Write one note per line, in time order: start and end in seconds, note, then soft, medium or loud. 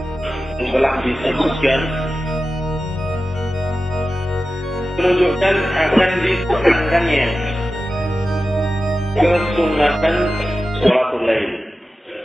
0.00 1.11 D#1 medium
0.00 1.11 D#2 medium
0.00 0.15 A#4 medium
0.17 0.30 D#5 medium
0.30 0.43 G4 medium
0.45 0.58 D#5 medium
0.59 0.72 G4 medium
0.74 0.86 A#4 medium
0.88 1.01 G3 medium
1.02 1.14 A#2 medium
1.15 2.76 D#1 medium
1.15 2.76 D#2 medium
1.15 1.32 A#5 loud
1.33 1.50 D#5 medium
1.42 1.55 A#3 medium
1.52 1.69 A#4 medium
1.70 1.83 A#3 medium
1.70 1.87 F#5 medium
1.88 2.05 D#5 medium
1.97 2.10 A#3 medium
2.06 2.23 A#5 medium
2.25 2.37 A#3 medium
2.25 2.41 D#5 medium
2.42 2.59 F#5 medium
2.61 2.77 A#4 medium
2.78 4.39 F#1 medium
2.78 4.39 F#2 medium
2.78 2.95 A#5 loud
2.97 3.14 D#5 medium
3.07 3.20 A#3 medium
3.16 3.33 A#4 medium
3.34 3.47 A#3 medium
3.34 3.51 F#5 medium
3.53 3.70 D#5 medium
3.62 3.75 A#3 medium
3.71 3.88 A#5 medium
3.90 4.02 A#3 medium
3.90 4.06 D#5 medium
4.08 4.24 F#5 medium
4.27 4.42 A#4 medium
4.44 6.04 F#1 medium
4.44 6.04 F#2 loud
4.44 4.61 A#5 loud
4.62 4.79 C#5 medium
4.71 4.84 A#3 medium
4.81 4.98 A#4 medium
4.99 5.12 A#3 medium
4.99 5.16 F#5 medium
5.17 5.33 C#5 medium
5.26 5.39 A#3 medium
5.35 5.52 A#5 medium
5.53 5.66 A#3 medium
5.53 5.70 C#5 loud
5.71 5.88 F#5 medium
5.90 6.06 A#4 medium
6.08 7.68 A#1 loud
6.08 7.68 A#2 loud
6.08 6.25 A#5 loud
6.26 6.43 C#5 medium
6.35 6.48 A#3 medium
6.44 6.61 A#4 medium
6.62 6.75 A#3 medium
6.62 6.79 F#5 medium
6.80 6.97 C#5 loud
6.90 7.02 A#3 medium
7.00 7.16 A#5 medium
7.17 7.30 A#3 medium
7.17 7.34 C#5 medium
7.35 7.51 F#5 medium
7.53 7.69 A#4 medium
7.71 9.30 G1 loud
7.71 9.30 G2 loud
7.71 7.88 A#5 loud
7.89 8.06 D#5 medium
7.99 8.11 D#4 medium
8.07 8.24 A#4 medium
8.25 8.38 D#4 medium
8.25 8.42 G5 loud
8.43 8.60 D#5 loud
8.52 8.65 D#4 medium
8.61 8.78 A#5 medium
8.80 8.92 D#4 medium
8.80 8.96 D#5 medium
8.96 9.13 G5 medium
9.15 9.31 A#4 medium
9.33 10.90 G#1 loud
9.33 10.90 G#2 loud
9.33 9.50 C6 loud
9.52 9.68 D#5 medium
9.61 9.73 D#4 medium
9.70 9.87 C5 medium
9.88 10.01 D#4 medium
9.88 10.05 F5 medium
10.07 10.23 D#5 medium
10.16 10.28 D#4 medium
10.25 10.42 C6 medium
10.44 10.56 D#4 medium
10.44 10.60 D#5 medium
10.62 10.79 F5 medium
10.80 10.90 C5 medium